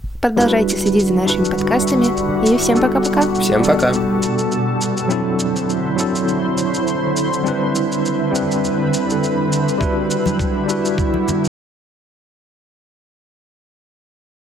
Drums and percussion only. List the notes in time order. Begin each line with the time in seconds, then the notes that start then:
0.40 shaker
0.69 shaker
0.86 shaker
0.99 shaker
1.28 shaker
1.45 shaker
1.58 shaker
1.88 shaker
2.04 shaker
2.17 shaker
2.46 shaker
2.62 shaker
2.76 shaker
3.05 shaker
3.21 shaker
3.35 shaker
3.64 shaker
3.80 shaker
3.93 shaker
4.23 shaker
4.38 shaker
4.52 shaker
4.81 shaker
4.97 shaker
5.10 shaker
5.39 shaker
5.56 shaker
5.70 shaker
5.99 shaker
6.15 shaker
6.28 shaker
6.58 shaker
6.74 shaker
6.87 shaker
7.17 shaker
7.33 shaker
7.46 shaker
7.75 shaker
7.92 shaker
8.05 shaker
8.35 shaker
8.51 shaker
8.64 shaker
8.94 shaker
9.10 shaker
9.23 shaker
9.53 shaker
9.68 shaker
9.81 kick, shaker
10.11 shaker
10.26 high conga, shaker
10.39 kick, shaker
10.69 shaker
10.85 shaker
10.98 kick, shaker
11.14 high conga
11.28 low conga, shaker
11.45 shaker